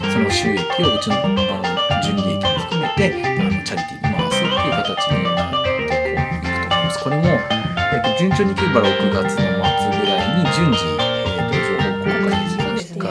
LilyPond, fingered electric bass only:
\new Staff \with { instrumentName = "Fingered electric bass" } { \clef bass \time 4/4 \key g \minor \tempo 4 = 112 g,8 r4 d,16 r16 c16 g8 bes,4 f16 | g,8 r4 d,16 r16 c16 g8 bes,4 d,16 | c,8 r4 g,16 r16 f,16 c8 ees,4 ees,16 | f,8 r4 c,16 r16 a,16 f8 a,4 fis,16 |
g,8. g8. g,8 r16 g,8. g,8. f,16~ | f,8 bes,8 r16 bes,8 r16 g,8. g8. d,8 | }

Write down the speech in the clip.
その収益をうちのあの純利益も含めてあのチャリティーに回すっていう形になっていこういくと思います。これも えー、と順調にいけば6月の末ぐらいに順次、えー、と情報公開がで